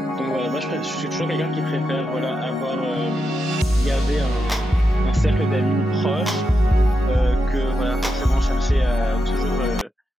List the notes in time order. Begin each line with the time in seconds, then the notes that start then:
Already playing: D#3 C#4 F#4 C#6
0.09 F#3 A#3 F#4 D#5 C#6
0.31 D#5
0.54 F#4
0.98 C#4
1.19 D#3
1.85 D#4 C#6
2.07 D#5
2.29 F#4
2.74 C#4, reverse cymbal
2.96 D#3
3.62 G#1 D#3 F#3 G#3 C#4 F#4 G#4 F#5 C#6, kick, crash, downlifter
4.51 clap
4.72 G#1, kick
5.17 G#2, kick
6.27 clap
6.49 G#1, kick
6.71 G#1, kick
7.15 D#1 F#3 A#3 F#4 D#5, kick
8.04 clap
8.25 D#1, kick
8.69 D#1, kick
8.92 C4